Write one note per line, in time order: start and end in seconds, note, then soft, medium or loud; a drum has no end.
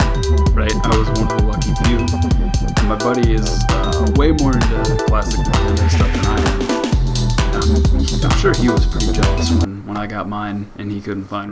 0.00 0.22 E1 loud
0.00 0.15 E4 loud
0.00 0.15 G4 medium
0.00 0.15 B4 loud
0.00 0.26 B5 medium
0.00 kick loud
0.00 clap loud
0.00 closed hi-hat medium
0.14 0.20 G4 medium
0.14 closed hi-hat soft
0.23 0.68 D2 loud
0.23 0.32 G4 medium
0.23 3.95 G5 medium
0.23 open hi-hat loud
0.38 closed hi-hat soft
0.46 kick loud
0.46 closed hi-hat medium
0.69 1.14 E1 loud
0.69 open hi-hat loud
0.84 1.00 E4 medium
0.84 closed hi-hat medium
0.92 kick loud
0.92 clap loud
0.92 closed hi-hat medium
1.07 1.16 E4 medium
1.07 1.16 G4 medium
1.07 1.16 B4 loud
1.16 1.28 E1 loud
1.16 open hi-hat medium
1.30 1.39 E4 medium
1.30 1.39 G4 medium
1.30 1.39 B4 loud
1.30 closed hi-hat medium
1.39 kick loud
1.39 closed hi-hat medium
1.53 1.74 G1 loud
1.53 closed hi-hat soft
1.62 open hi-hat loud
1.76 1.83 E1 loud
1.76 closed hi-hat soft
1.85 2.30 E2 medium
1.85 2.05 E4 loud
1.85 2.05 G4 medium
1.85 2.05 B4 loud
1.85 kick loud
1.85 clap loud
1.85 closed hi-hat medium
1.99 2.31 B3 medium
1.99 closed hi-hat soft
2.08 open hi-hat medium
2.22 closed hi-hat soft
2.31 2.76 E1 medium
2.31 kick loud
2.31 closed hi-hat medium
2.54 kick medium
2.54 open hi-hat medium
2.68 closed hi-hat soft
2.77 kick loud
2.77 clap loud
2.77 closed hi-hat medium
3.00 3.15 E4 loud
3.00 3.15 G4 medium
3.00 3.15 B4 loud
3.00 open hi-hat medium
3.14 closed hi-hat soft
3.23 3.68 E1 loud
3.23 kick loud
3.23 closed hi-hat medium
3.38 closed hi-hat soft
3.46 open hi-hat medium
3.61 closed hi-hat medium
3.69 3.91 E1 loud
3.69 3.84 E4 loud
3.69 3.84 G4 medium
3.69 3.84 B4 loud
3.69 kick loud
3.69 clap loud
3.69 closed hi-hat medium
3.84 3.89 G4 medium
3.84 closed hi-hat soft
3.92 4.37 D2 medium
3.92 4.02 G4 medium
3.92 7.64 A5 medium
3.92 open hi-hat medium
4.07 closed hi-hat medium
4.16 kick loud
4.16 closed hi-hat medium
4.39 4.83 E1 loud
4.39 open hi-hat loud
4.53 closed hi-hat medium
4.62 kick loud
4.62 clap loud
4.62 closed hi-hat medium
4.76 4.85 E4 loud
4.76 4.85 G4 medium
4.76 4.85 B4 loud
4.85 4.97 E1 medium
4.85 5.04 A4 medium
4.85 open hi-hat medium
4.99 5.08 E4 medium
4.99 5.08 G4 medium
4.99 5.08 B4 loud
4.99 closed hi-hat medium
5.08 kick loud
5.08 closed hi-hat medium
5.08 noise sweep medium
5.22 5.43 G1 medium
5.22 closed hi-hat soft
5.31 open hi-hat loud
5.45 5.53 E1 medium
5.45 closed hi-hat medium
5.54 5.99 E2 loud
5.54 5.74 E4 loud
5.54 5.74 G4 medium
5.54 5.73 G4 medium
5.54 5.74 B4 loud
5.54 kick loud
5.54 clap loud
5.54 closed hi-hat medium
5.68 closed hi-hat soft
5.77 open hi-hat medium
5.91 closed hi-hat medium
6.00 6.35 E2 medium
6.00 kick loud
6.00 snare medium
6.00 closed hi-hat medium
6.14 snare medium
6.14 closed hi-hat soft
6.23 6.61 G4 medium
6.23 kick medium
6.23 open hi-hat loud
6.38 6.45 D2 loud
6.38 snare medium
6.38 closed hi-hat medium
6.46 kick loud
6.46 snare medium
6.46 clap loud
6.46 closed hi-hat medium
6.61 snare medium
6.61 closed hi-hat soft
6.69 6.84 E4 loud
6.69 6.84 G4 medium
6.69 6.84 B4 loud
6.69 snare loud
6.69 open hi-hat medium
6.84 snare medium
6.84 closed hi-hat medium
6.92 7.37 E1 loud
6.92 9.64 G3 medium
6.92 9.64 B3 medium
6.92 9.64 E4 medium
6.92 kick loud
6.92 closed hi-hat medium
6.92 tambourine soft
7.07 closed hi-hat soft
7.07 tambourine soft
7.15 open hi-hat loud
7.15 tambourine medium
7.30 closed hi-hat medium
7.30 tambourine soft
7.39 7.60 E1 loud
7.39 7.53 E4 medium
7.39 7.53 G4 medium
7.39 7.53 B4 loud
7.39 kick loud
7.39 clap loud
7.39 closed hi-hat medium
7.53 7.59 G4 medium
7.53 closed hi-hat soft
7.53 tambourine soft
7.62 8.06 D2 medium
7.62 7.71 G4 medium
7.62 open hi-hat medium
7.62 tambourine medium
7.76 closed hi-hat medium
7.76 tambourine soft
7.85 kick loud
7.85 closed hi-hat medium
7.85 tambourine medium
7.99 tambourine soft
8.08 8.53 E1 medium
8.08 open hi-hat loud
8.08 tambourine medium
8.19 8.39 E4 medium
8.19 9.64 F#5 loud
8.19 closed hi-hat medium
8.19 tambourine soft
8.31 kick loud
8.31 clap loud
8.31 closed hi-hat medium
8.31 tambourine medium
8.45 8.54 E4 medium
8.45 8.54 G4 medium
8.45 8.54 B4 loud
8.54 8.66 E1 loud
8.54 open hi-hat medium
8.54 tambourine medium
8.68 8.77 E4 medium
8.68 8.77 G4 medium
8.68 8.77 B4 loud
8.68 closed hi-hat medium
8.68 tambourine soft
8.77 kick loud
8.77 closed hi-hat medium
8.77 tambourine medium
8.91 9.12 G1 loud
8.91 closed hi-hat soft
8.91 tambourine soft
9.00 open hi-hat loud
9.00 tambourine medium
9.14 9.22 E1 loud
9.14 closed hi-hat medium
9.14 tambourine soft
9.23 9.64 E2 loud
9.23 9.43 E4 loud
9.23 9.43 G4 medium
9.23 9.43 B4 loud
9.23 kick loud
9.23 clap loud
9.23 closed hi-hat medium
9.23 tambourine medium
9.37 9.64 B3 medium
9.37 closed hi-hat soft
9.37 tambourine soft
9.46 open hi-hat loud
9.46 tambourine medium
9.61 closed hi-hat medium
9.61 tambourine soft